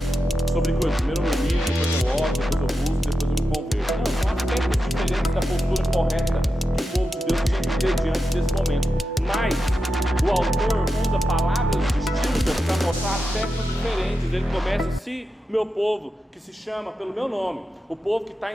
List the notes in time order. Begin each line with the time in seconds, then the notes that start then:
Already playing: F1 E4 B4 D5
0.14 closed hi-hat
0.31 E1, closed hi-hat
0.39 closed hi-hat
0.48 closed hi-hat
0.65 closed hi-hat
0.82 G1, closed hi-hat
0.99 kick, closed hi-hat
1.16 closed hi-hat
1.33 snare, closed hi-hat, reverse cymbal
1.41 F#1
1.50 kick, closed hi-hat
1.67 E2, closed hi-hat
1.76 closed hi-hat
1.84 closed hi-hat
1.93 closed hi-hat
2.01 E1 E5, kick, closed hi-hat
2.18 closed hi-hat
2.35 closed hi-hat
2.52 F1 E4 B4 E5, closed hi-hat
2.69 snare, closed hi-hat
2.86 closed hi-hat
3.03 E1, closed hi-hat
3.12 closed hi-hat
3.20 closed hi-hat
3.37 closed hi-hat
3.55 closed hi-hat
3.72 E1, kick, closed hi-hat
3.89 E4 B4 E5, closed hi-hat
4.06 snare, closed hi-hat
4.23 B1, kick, closed hi-hat
4.40 closed hi-hat
4.48 closed hi-hat
4.57 closed hi-hat
4.74 E1, kick, closed hi-hat
4.91 closed hi-hat
5.08 closed hi-hat
5.25 F1 E4 B4 E5, closed hi-hat
5.42 snare, closed hi-hat
5.59 closed hi-hat
5.76 E1, closed hi-hat
5.85 closed hi-hat
5.93 closed hi-hat
6.10 closed hi-hat
6.19 closed hi-hat
6.27 E1, closed hi-hat
6.44 kick, closed hi-hat
6.61 closed hi-hat
6.78 snare, closed hi-hat
6.95 kick, closed hi-hat
7.12 closed hi-hat
7.21 closed hi-hat
7.29 E1, closed hi-hat
7.38 closed hi-hat
7.47 E1 A5, kick, closed hi-hat
7.64 closed hi-hat
7.81 closed hi-hat
7.98 F1 E4 B4 E5, closed hi-hat
8.15 snare, closed hi-hat
8.32 closed hi-hat
8.49 E1, closed hi-hat
8.57 closed hi-hat
8.66 closed hi-hat
8.83 closed hi-hat
9.00 closed hi-hat
9.17 E1, kick, closed hi-hat
9.34 E4 B4 E5, closed hi-hat
9.51 snare, closed hi-hat
9.68 B1, kick, closed hi-hat
9.85 closed hi-hat
9.94 closed hi-hat
10.02 closed hi-hat
10.19 E1, kick, closed hi-hat
10.36 closed hi-hat
10.53 closed hi-hat
10.70 F1 E4 B4 E5, closed hi-hat
10.87 snare, closed hi-hat
11.04 closed hi-hat
11.22 E1, closed hi-hat
11.30 closed hi-hat
11.39 closed hi-hat
11.56 closed hi-hat
11.73 G1, closed hi-hat
11.90 kick, closed hi-hat
12.07 E4 B4 E5, closed hi-hat
12.24 snare, closed hi-hat
12.35 snare
12.41 kick, closed hi-hat
12.47 snare
12.58 E2, snare, closed hi-hat
12.66 snare, closed hi-hat
12.75 closed hi-hat
12.81 snare, closed hi-hat, zap
12.92 E1 E4 B4 E5, crash, downlifter
13.43 E4 B4 E5
14.79 E4 B4 E5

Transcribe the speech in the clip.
sobre coisas. Primeiro eu me humilho, depois eu oro, depois eu busco, depois eu me converto. Não, são aspectos diferentes da postura correta que o povo de Deus tinha que ter diante desse momento. Mas o autor usa palavras distintas para mostrar aspectos diferentes. Ele começa: se meu povo, que se chama pelo meu nome, o povo que está